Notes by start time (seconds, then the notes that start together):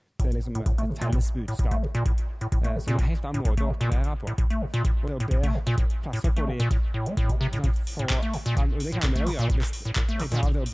0.20 A2, kick, closed hi-hat
0.32 closed hi-hat
0.55 A2, closed hi-hat
0.66 A2, kick, closed hi-hat
0.78 A3, closed hi-hat
0.89 A2
1.01 A#2, closed hi-hat
1.13 A2, kick, closed hi-hat
1.48 A2, closed hi-hat
1.59 A2, kick, closed hi-hat
1.71 A3, kick, closed hi-hat
1.82 A2
1.95 A#2, closed hi-hat
2.06 kick, closed hi-hat
2.18 closed hi-hat
2.41 A2, closed hi-hat
2.52 A2, kick, closed hi-hat
2.64 A3, closed hi-hat
2.75 A2
2.88 A#2, closed hi-hat
2.99 kick, closed hi-hat
3.34 A2, closed hi-hat
3.45 A2, kick, closed hi-hat
3.57 A3, kick, closed hi-hat
3.68 A2
3.81 A#2, closed hi-hat
3.92 kick, closed hi-hat
4.04 closed hi-hat
4.27 A2, closed hi-hat
4.38 A2, kick, closed hi-hat
4.50 A3, closed hi-hat
4.61 A2
4.74 A#2, closed hi-hat
4.85 kick, closed hi-hat
5.20 A2, closed hi-hat
5.31 A2, kick, closed hi-hat
5.43 A3, kick, closed hi-hat
5.54 A2
5.67 A#2, closed hi-hat
5.78 kick, closed hi-hat
5.90 closed hi-hat
6.13 A2, closed hi-hat
6.24 A2, kick, closed hi-hat
6.36 A3, closed hi-hat
6.47 A2
6.60 A#2, closed hi-hat
6.71 kick, closed hi-hat
6.94 A2
7.06 A3, closed hi-hat
7.17 A2, kick, closed hi-hat
7.30 C3, kick, closed hi-hat
7.41 C3
7.53 A2, closed hi-hat
7.64 A2, kick, closed hi-hat
7.76 closed hi-hat
7.87 open hi-hat
7.99 A2, closed hi-hat
8.10 A2, kick, clap, closed hi-hat
8.22 A3, closed hi-hat
8.34 A2, open hi-hat
8.46 A#2, closed hi-hat
8.57 A2, kick, closed hi-hat
8.80 open hi-hat
8.92 A2, closed hi-hat
9.03 A2, kick, clap, closed hi-hat
9.16 A3, kick, closed hi-hat
9.27 A2, open hi-hat
9.39 A#2, closed hi-hat
9.50 A2, kick, closed hi-hat
9.62 clap, closed hi-hat
9.73 open hi-hat
9.85 A2, closed hi-hat
9.96 A2, kick, clap, closed hi-hat
10.09 A3, closed hi-hat
10.20 A2, open hi-hat
10.32 A#2, closed hi-hat
10.43 kick, closed hi-hat
10.66 open hi-hat